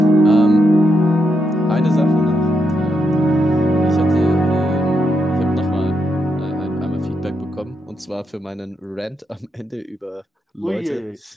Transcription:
Already playing: E3 F#3 G#3 A#3 D#4 F#4
2.08 F#2
2.14 F#3
2.28 C#3
2.89 B3

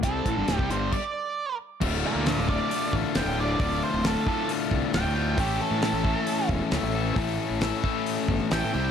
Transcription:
0.03 C2 C3 G3 C4 A4, kick, closed hi-hat
0.25 A1 A2 E3, kick, closed hi-hat
0.37 G1 G2 D3
0.48 D1 D2 A2, snare, closed hi-hat
0.56 C2 C3 G4, kick
0.60 G3
0.70 G1 G2 D3 G3 C5, closed hi-hat
0.92 D5, kick, crash
1.81 D1 D2 A2 D3 A3 F4, kick, crash
2.06 F4 D5
2.15 D2
2.26 A2 D3 A3 F4 D5 F5, snare, open hi-hat
2.38 D1
2.48 D2 A2 D3 A3 F4 D5, kick
2.71 open hi-hat
2.93 A1, kick
3.15 F1 D2 A2 D3 A3 F4 G5, snare, open hi-hat
3.25 D1
3.38 D3 A3 F4 D5
3.59 D1 D2 A2 D3 A3 F4, kick, open hi-hat
3.84 C5
3.94 D1
4.04 A2 D3 A3 F4 A4, snare, open hi-hat
4.26 D2 A2 D3 A3 F4 A4, kick
4.49 open hi-hat
4.71 C2, kick
4.93 D1 D2 A2 D3 A3 F4 G5, snare, open hi-hat
5.05 D2
5.15 D3 A3 F4
5.37 A1 A2 E3 A3 C#4 E4 G4 A4, kick, open hi-hat
5.62 A4
5.71 A2
5.82 A3 C#4 E4 A4, snare, open hi-hat
5.93 A1
6.04 A2 E3 A3 C#4 E4 A4, kick
6.27 open hi-hat
6.49 E1, kick
6.71 C#2 A2 E3 A3 C#4 E4 A4, snare, open hi-hat
6.83 A1
6.95 A3 C#4 E4 A4
7.16 A1 A2 E3 A3 C#4 E4 A4, kick, open hi-hat
7.50 A1
7.61 A3 C#4 E4 A4, snare, open hi-hat
7.84 A2 E3 A3 C#4 E4 A4, kick
8.06 open hi-hat
8.28 G1, kick
8.51 A1 A2 E3 A3 C#4 E4 A4 G5, snare, open hi-hat
8.64 A2
8.73 C2 C3 G3 C4 E4 G4 C5

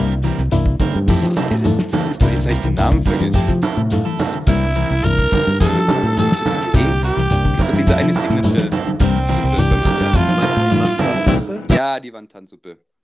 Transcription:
Already playing: C2 G3 A#3 C4 D4 E4 A#4
0.23 E3 G3 C4 E4 A#4, closed hi-hat, low conga, shekere
0.38 C2, snare
0.51 C2 E3 A#3 D4 E4, closed hi-hat, shekere
0.66 kick
0.80 D3 G3 C4 E4 A#4, muted fingered electric bass stroke, kick, closed hi-hat, high conga, low conga, shekere
0.94 G2, closed hi-hat
1.08 F2 E3 A3 C4 E4 G4 A4, kick, snare, closed hi-hat, shekere
1.23 F3, closed hi-hat
1.36 C3 C4 E4 A4, snare, closed hi-hat, high conga, shekere
1.51 A2
1.64 E3 A3 E4 A4, closed hi-hat, high conga, shekere
1.79 snare
1.92 E3 C4 E4 A4, closed hi-hat, high conga, low conga, shekere
2.06 closed hi-hat
2.20 C2 C3 G3 A#3 C4 D4 E4 A#4, kick, closed hi-hat, low conga, shekere
2.35 D3, snare, closed hi-hat
2.49 G3 C4 E4 A#4, closed hi-hat, low conga, shekere
2.64 C2 E3
2.77 C2 A#3 D4 E4, closed hi-hat, shekere
2.92 D3, kick
3.05 G3 C4 E4 A#4, kick, open hi-hat, high conga, low conga, shekere
3.20 G2 E3, closed hi-hat
3.33 F2 A3 C4 E4 G4 A4, kick, closed hi-hat, shekere
3.48 C3 F3, kick, snare, closed hi-hat
3.62 C4 E4 A4 E5, closed hi-hat, high conga, shekere
3.77 A2 C3
3.90 A3 E4 A4 F5, snare, closed hi-hat, high conga, shekere
4.05 E3 E4 A4 A5
4.19 C4 E4 A4, open hi-hat, high conga, low conga, shekere
4.33 D3, closed hi-hat
4.47 C2 G3 A#3 C4 D4 E4 A#4, kick, snare, closed hi-hat, low conga, shekere
4.75 E3 G3 C4 E4 A#4, closed hi-hat, shekere
4.90 C2
5.03 C2 E3 A#3 D4 E4 A#4, closed hi-hat, shekere
5.18 kick
5.32 D3 G3 C4 E4 A#4, muted fingered electric bass stroke, kick, closed hi-hat, high conga, low conga, shekere
5.46 G2, closed hi-hat
5.60 F2 E3 A3 C4 E4 G4 A4, kick, closed hi-hat, shekere
5.75 F3, closed hi-hat
5.88 C3 C4 E4 A4, snare, closed hi-hat, high conga, shekere
6.03 A2
6.17 E3 A3 E4 G4 A4, closed hi-hat, high conga, shekere
6.32 snare
6.45 D3 C4 E4 A4, closed hi-hat, high conga, low conga, shekere
6.60 snare, closed hi-hat
6.73 C2 C3 G3 A#3 C4 D4 E4 G4 A#4, kick, closed hi-hat, low conga, shekere
6.88 D3, closed hi-hat
7.02 G3 C4 E4 G4 A#4, closed hi-hat, shekere
7.17 C2 E3, snare
7.30 C2 A#3 D4 G4, snare, closed hi-hat, shekere
7.45 D3, kick
7.59 C4 E4 A#4, kick, closed hi-hat, high conga, low conga, shekere
7.63 E4
7.73 G2 E3 E4, snare, closed hi-hat
7.78 E4
7.87 F2 G3 A3 C4 E4 A4, kick, snare, closed hi-hat, shekere
8.02 C3 F3, snare, closed hi-hat
8.15 C4 E4 A4, closed hi-hat, high conga, shekere
8.30 A2 C3, snare
8.43 G3 A3 E4, closed hi-hat, high conga, shekere
8.58 E3, snare, high conga
8.72 C4 E4 A4, closed hi-hat, high conga, low conga, shekere
8.86 D3, closed hi-hat, high conga
9.00 C2 E3 G3 A#3 C4 D4 E4 A#4, kick, snare, closed hi-hat, shekere
9.15 snare
9.28 E3 G3 C4 E4 A#4, closed hi-hat, low conga, shekere
9.44 C2
9.57 C2 E3 A#3 D4 G4, closed hi-hat, shekere
9.61 G4
9.71 kick
9.84 D3 G3 C4 E4 A#4, muted fingered electric bass stroke, kick, closed hi-hat, high conga, low conga, shekere
9.99 G2 C4 E4 A#4, closed hi-hat
10.13 F2 E3 G3 A3 C4 E4 F4 A4, kick, closed hi-hat, shekere
10.18 F4
10.28 F3, snare, closed hi-hat, high conga
10.42 C3 C4 E4 A4, snare, closed hi-hat, high conga, shekere
10.57 A2
10.70 E3 G3 A3 E4, closed hi-hat, high conga, shekere
10.85 snare
10.98 D3 C4 E4 A4, closed hi-hat, high conga, low conga, shekere
11.13 closed hi-hat, high conga
11.27 C2 A#2 C3 E3 G3 A#3 C4 E4 G4, kick, snare, high conga, shekere
11.70 C2 A#2 C3 E3 G3 A#3 C4 E4 G4, kick, snare, high conga, shekere

